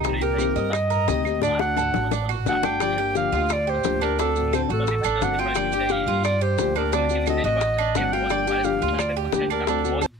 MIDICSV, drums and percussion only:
0, 0, Header, 1, 2, 480
1, 0, Start_track
1, 0, Key_signature, -2, "minor"
1, 0, Tempo, 344037
1, 60, Time_signature, 4, 2, 24, 8
1, 14040, End_track
2, 0, Start_track
2, 0, Title_t, "Drums"
2, 53, Note_on_c, 9, 75, 61
2, 55, Note_on_c, 9, 70, 63
2, 67, Note_on_c, 9, 60, 82
2, 192, Note_off_c, 9, 75, 0
2, 195, Note_off_c, 9, 70, 0
2, 206, Note_off_c, 9, 60, 0
2, 307, Note_on_c, 9, 70, 30
2, 446, Note_off_c, 9, 70, 0
2, 537, Note_on_c, 9, 60, 53
2, 548, Note_on_c, 9, 70, 65
2, 677, Note_off_c, 9, 60, 0
2, 687, Note_off_c, 9, 70, 0
2, 791, Note_on_c, 9, 70, 29
2, 931, Note_off_c, 9, 70, 0
2, 1020, Note_on_c, 9, 75, 62
2, 1022, Note_on_c, 9, 60, 73
2, 1038, Note_on_c, 9, 70, 66
2, 1159, Note_off_c, 9, 75, 0
2, 1161, Note_off_c, 9, 60, 0
2, 1178, Note_off_c, 9, 70, 0
2, 1273, Note_on_c, 9, 70, 29
2, 1413, Note_off_c, 9, 70, 0
2, 1505, Note_on_c, 9, 60, 64
2, 1505, Note_on_c, 9, 61, 84
2, 1518, Note_on_c, 9, 70, 70
2, 1644, Note_off_c, 9, 60, 0
2, 1644, Note_off_c, 9, 61, 0
2, 1658, Note_off_c, 9, 70, 0
2, 1746, Note_on_c, 9, 75, 68
2, 1763, Note_on_c, 9, 70, 29
2, 1886, Note_off_c, 9, 75, 0
2, 1902, Note_off_c, 9, 70, 0
2, 1975, Note_on_c, 9, 60, 80
2, 2003, Note_on_c, 9, 70, 71
2, 2115, Note_off_c, 9, 60, 0
2, 2142, Note_off_c, 9, 70, 0
2, 2223, Note_on_c, 9, 60, 95
2, 2246, Note_on_c, 9, 70, 29
2, 2363, Note_off_c, 9, 60, 0
2, 2386, Note_off_c, 9, 70, 0
2, 2464, Note_on_c, 9, 61, 74
2, 2471, Note_on_c, 9, 75, 62
2, 2485, Note_on_c, 9, 70, 70
2, 2603, Note_off_c, 9, 61, 0
2, 2610, Note_off_c, 9, 75, 0
2, 2625, Note_off_c, 9, 70, 0
2, 2705, Note_on_c, 9, 61, 89
2, 2727, Note_on_c, 9, 70, 27
2, 2844, Note_off_c, 9, 61, 0
2, 2867, Note_off_c, 9, 70, 0
2, 2949, Note_on_c, 9, 61, 85
2, 2959, Note_on_c, 9, 70, 68
2, 3088, Note_off_c, 9, 61, 0
2, 3099, Note_off_c, 9, 70, 0
2, 3196, Note_on_c, 9, 75, 76
2, 3207, Note_on_c, 9, 70, 30
2, 3336, Note_off_c, 9, 75, 0
2, 3347, Note_off_c, 9, 70, 0
2, 3435, Note_on_c, 9, 61, 90
2, 3442, Note_on_c, 9, 70, 70
2, 3574, Note_off_c, 9, 61, 0
2, 3582, Note_off_c, 9, 70, 0
2, 3673, Note_on_c, 9, 61, 96
2, 3684, Note_on_c, 9, 70, 28
2, 3813, Note_off_c, 9, 61, 0
2, 3823, Note_off_c, 9, 70, 0
2, 3912, Note_on_c, 9, 60, 86
2, 3912, Note_on_c, 9, 75, 61
2, 3920, Note_on_c, 9, 70, 64
2, 4052, Note_off_c, 9, 60, 0
2, 4052, Note_off_c, 9, 75, 0
2, 4060, Note_off_c, 9, 70, 0
2, 4400, Note_on_c, 9, 60, 56
2, 4401, Note_on_c, 9, 70, 65
2, 4539, Note_off_c, 9, 60, 0
2, 4540, Note_off_c, 9, 70, 0
2, 4641, Note_on_c, 9, 70, 29
2, 4780, Note_off_c, 9, 70, 0
2, 4871, Note_on_c, 9, 70, 75
2, 4884, Note_on_c, 9, 75, 69
2, 4885, Note_on_c, 9, 60, 79
2, 5011, Note_off_c, 9, 70, 0
2, 5024, Note_off_c, 9, 75, 0
2, 5025, Note_off_c, 9, 60, 0
2, 5355, Note_on_c, 9, 70, 70
2, 5368, Note_on_c, 9, 60, 66
2, 5368, Note_on_c, 9, 61, 76
2, 5495, Note_off_c, 9, 70, 0
2, 5508, Note_off_c, 9, 60, 0
2, 5508, Note_off_c, 9, 61, 0
2, 5601, Note_on_c, 9, 70, 30
2, 5608, Note_on_c, 9, 75, 72
2, 5741, Note_off_c, 9, 70, 0
2, 5748, Note_off_c, 9, 75, 0
2, 5841, Note_on_c, 9, 70, 64
2, 5853, Note_on_c, 9, 60, 78
2, 5980, Note_off_c, 9, 70, 0
2, 5993, Note_off_c, 9, 60, 0
2, 6079, Note_on_c, 9, 70, 57
2, 6089, Note_on_c, 9, 60, 36
2, 6219, Note_off_c, 9, 70, 0
2, 6228, Note_off_c, 9, 60, 0
2, 6325, Note_on_c, 9, 75, 64
2, 6326, Note_on_c, 9, 70, 65
2, 6327, Note_on_c, 9, 60, 53
2, 6464, Note_off_c, 9, 75, 0
2, 6466, Note_off_c, 9, 70, 0
2, 6467, Note_off_c, 9, 60, 0
2, 6550, Note_on_c, 9, 70, 25
2, 6565, Note_on_c, 9, 60, 37
2, 6689, Note_off_c, 9, 70, 0
2, 6704, Note_off_c, 9, 60, 0
2, 6793, Note_on_c, 9, 70, 69
2, 6809, Note_on_c, 9, 60, 75
2, 6932, Note_off_c, 9, 70, 0
2, 6948, Note_off_c, 9, 60, 0
2, 7028, Note_on_c, 9, 70, 63
2, 7044, Note_on_c, 9, 75, 75
2, 7168, Note_off_c, 9, 70, 0
2, 7183, Note_off_c, 9, 75, 0
2, 7274, Note_on_c, 9, 70, 70
2, 7283, Note_on_c, 9, 60, 64
2, 7283, Note_on_c, 9, 61, 83
2, 7413, Note_off_c, 9, 70, 0
2, 7423, Note_off_c, 9, 60, 0
2, 7423, Note_off_c, 9, 61, 0
2, 7507, Note_on_c, 9, 70, 30
2, 7516, Note_on_c, 9, 60, 33
2, 7646, Note_off_c, 9, 70, 0
2, 7655, Note_off_c, 9, 60, 0
2, 7740, Note_on_c, 9, 70, 74
2, 7752, Note_on_c, 9, 60, 79
2, 7760, Note_on_c, 9, 75, 64
2, 7880, Note_off_c, 9, 70, 0
2, 7891, Note_off_c, 9, 60, 0
2, 7900, Note_off_c, 9, 75, 0
2, 7982, Note_on_c, 9, 70, 63
2, 8121, Note_off_c, 9, 70, 0
2, 8214, Note_on_c, 9, 70, 62
2, 8230, Note_on_c, 9, 60, 59
2, 8353, Note_off_c, 9, 70, 0
2, 8369, Note_off_c, 9, 60, 0
2, 8464, Note_on_c, 9, 70, 29
2, 8604, Note_off_c, 9, 70, 0
2, 8706, Note_on_c, 9, 70, 70
2, 8716, Note_on_c, 9, 75, 63
2, 8717, Note_on_c, 9, 60, 74
2, 8845, Note_off_c, 9, 70, 0
2, 8855, Note_off_c, 9, 75, 0
2, 8857, Note_off_c, 9, 60, 0
2, 9183, Note_on_c, 9, 70, 69
2, 9188, Note_on_c, 9, 60, 62
2, 9188, Note_on_c, 9, 61, 76
2, 9323, Note_off_c, 9, 70, 0
2, 9327, Note_off_c, 9, 60, 0
2, 9327, Note_off_c, 9, 61, 0
2, 9425, Note_on_c, 9, 70, 31
2, 9432, Note_on_c, 9, 75, 72
2, 9565, Note_off_c, 9, 70, 0
2, 9571, Note_off_c, 9, 75, 0
2, 9663, Note_on_c, 9, 70, 72
2, 9670, Note_on_c, 9, 60, 83
2, 9803, Note_off_c, 9, 70, 0
2, 9810, Note_off_c, 9, 60, 0
2, 9899, Note_on_c, 9, 70, 59
2, 9913, Note_on_c, 9, 60, 38
2, 10038, Note_off_c, 9, 70, 0
2, 10053, Note_off_c, 9, 60, 0
2, 10132, Note_on_c, 9, 70, 64
2, 10140, Note_on_c, 9, 75, 66
2, 10149, Note_on_c, 9, 60, 58
2, 10272, Note_off_c, 9, 70, 0
2, 10279, Note_off_c, 9, 75, 0
2, 10288, Note_off_c, 9, 60, 0
2, 10381, Note_on_c, 9, 70, 29
2, 10393, Note_on_c, 9, 60, 35
2, 10520, Note_off_c, 9, 70, 0
2, 10532, Note_off_c, 9, 60, 0
2, 10614, Note_on_c, 9, 70, 73
2, 10620, Note_on_c, 9, 60, 70
2, 10754, Note_off_c, 9, 70, 0
2, 10760, Note_off_c, 9, 60, 0
2, 10863, Note_on_c, 9, 75, 70
2, 11002, Note_off_c, 9, 75, 0
2, 11092, Note_on_c, 9, 70, 78
2, 11094, Note_on_c, 9, 60, 67
2, 11094, Note_on_c, 9, 61, 77
2, 11231, Note_off_c, 9, 70, 0
2, 11234, Note_off_c, 9, 60, 0
2, 11234, Note_off_c, 9, 61, 0
2, 11342, Note_on_c, 9, 60, 35
2, 11345, Note_on_c, 9, 70, 31
2, 11481, Note_off_c, 9, 60, 0
2, 11485, Note_off_c, 9, 70, 0
2, 11574, Note_on_c, 9, 70, 68
2, 11585, Note_on_c, 9, 60, 73
2, 11587, Note_on_c, 9, 75, 65
2, 11713, Note_off_c, 9, 70, 0
2, 11725, Note_off_c, 9, 60, 0
2, 11726, Note_off_c, 9, 75, 0
2, 11822, Note_on_c, 9, 70, 57
2, 11961, Note_off_c, 9, 70, 0
2, 12054, Note_on_c, 9, 70, 60
2, 12062, Note_on_c, 9, 60, 59
2, 12194, Note_off_c, 9, 70, 0
2, 12201, Note_off_c, 9, 60, 0
2, 12300, Note_on_c, 9, 70, 26
2, 12440, Note_off_c, 9, 70, 0
2, 12539, Note_on_c, 9, 60, 67
2, 12541, Note_on_c, 9, 75, 64
2, 12551, Note_on_c, 9, 70, 64
2, 12678, Note_off_c, 9, 60, 0
2, 12681, Note_off_c, 9, 75, 0
2, 12690, Note_off_c, 9, 70, 0
2, 13010, Note_on_c, 9, 60, 68
2, 13010, Note_on_c, 9, 61, 83
2, 13019, Note_on_c, 9, 70, 78
2, 13149, Note_off_c, 9, 60, 0
2, 13149, Note_off_c, 9, 61, 0
2, 13158, Note_off_c, 9, 70, 0
2, 13256, Note_on_c, 9, 70, 30
2, 13257, Note_on_c, 9, 75, 67
2, 13396, Note_off_c, 9, 70, 0
2, 13396, Note_off_c, 9, 75, 0
2, 13495, Note_on_c, 9, 60, 83
2, 13496, Note_on_c, 9, 70, 65
2, 13635, Note_off_c, 9, 60, 0
2, 13635, Note_off_c, 9, 70, 0
2, 13732, Note_on_c, 9, 60, 33
2, 13738, Note_on_c, 9, 70, 60
2, 13872, Note_off_c, 9, 60, 0
2, 13877, Note_off_c, 9, 70, 0
2, 13970, Note_on_c, 9, 60, 57
2, 13975, Note_on_c, 9, 75, 58
2, 13980, Note_on_c, 9, 70, 58
2, 14040, Note_off_c, 9, 60, 0
2, 14040, Note_off_c, 9, 70, 0
2, 14040, Note_off_c, 9, 75, 0
2, 14040, End_track
0, 0, End_of_file